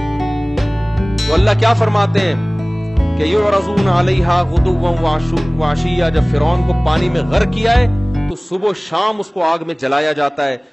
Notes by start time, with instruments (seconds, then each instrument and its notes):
Already playing: upright bass A1, steel-string acoustic guitar D2 D3 A3 D4 G4
0.19 steel-string acoustic guitar F#4
0.57 upright bass A1, steel-string acoustic guitar D4, snare
0.97 steel-string acoustic guitar G3, kick
1.18 steel-string acoustic guitar A3
1.37 upright bass A1, steel-string acoustic guitar A2, kick
1.77 steel-string acoustic guitar E3
2.17 steel-string acoustic guitar A3, snare
2.59 steel-string acoustic guitar E4
2.97 upright bass E2, steel-string acoustic guitar C#4, kick
3.38 steel-string acoustic guitar E4
3.77 upright bass F1, steel-string acoustic guitar G2, snare
4.17 kick
4.56 upright bass E1, steel-string acoustic guitar E2, kick
4.97 steel-string acoustic guitar E3
5.37 snare
5.78 steel-string acoustic guitar F#4
6.16 upright bass B1, steel-string acoustic guitar B3, kick
6.55 steel-string acoustic guitar F#4
6.95 upright bass F#1, steel-string acoustic guitar E2, snare
7.36 steel-string acoustic guitar F#2, kick
7.74 upright bass G1, steel-string acoustic guitar G2, kick
8.14 steel-string acoustic guitar D3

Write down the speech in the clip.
تو اللہ کیا فرماتے ہیں کہ یو رضون علیہ و واشیا جب فرعون کو پانی میں غر کیا ہے تو صبح و شام اس کو آگ میں جلایا جاتا ہے